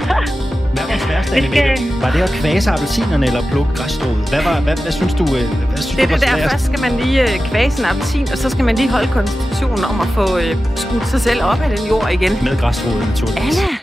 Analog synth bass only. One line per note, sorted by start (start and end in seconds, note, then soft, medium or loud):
0.27 0.36 G1 loud
0.40 0.48 G1 medium
0.65 0.73 G1 medium
0.90 0.98 G1 medium
1.27 1.36 A#1 loud
1.40 1.48 A#1 medium
1.65 1.73 G1 medium
1.90 1.98 G1 medium
2.27 2.36 F1 loud
2.40 2.48 G1 medium
2.65 2.73 G1 medium
2.90 2.98 G1 medium
3.27 3.36 F1 loud
3.40 3.48 F1 medium
3.65 3.73 D#1 medium
3.90 3.98 D#1 medium
4.27 4.36 D#1 loud
4.40 4.48 D#1 medium
4.64 4.73 D#1 medium
4.89 4.98 D#1 medium
5.27 5.36 G1 loud
5.39 5.48 G1 medium
5.65 5.73 D#1 medium
5.90 5.98 D#1 medium
6.27 6.36 A#1 loud
6.40 6.48 D#1 medium
6.65 6.73 D#1 medium
6.90 6.98 D#1 medium
7.27 7.36 A#1 loud
7.40 7.48 A#1 medium
7.65 7.73 G1 medium
7.90 7.98 G1 medium
8.27 8.36 G1 loud
8.40 8.48 G1 medium
8.65 8.73 G1 medium
8.90 8.98 G1 medium
9.27 9.36 A#1 loud
9.40 9.48 A#1 medium
9.65 9.73 G1 medium
9.90 9.98 G1 medium
10.27 10.36 F1 loud
10.39 10.48 G1 medium
10.65 10.73 G1 medium
10.90 10.98 G1 medium
11.27 11.36 F1 loud
11.40 11.48 F1 medium
11.65 11.73 D#1 medium
11.90 11.98 D#1 medium
12.27 12.36 D#1 medium
12.40 12.48 D#1 medium
12.65 12.73 D#1 medium
12.90 12.98 D#1 medium
13.27 13.36 G1 loud
13.40 13.48 G1 medium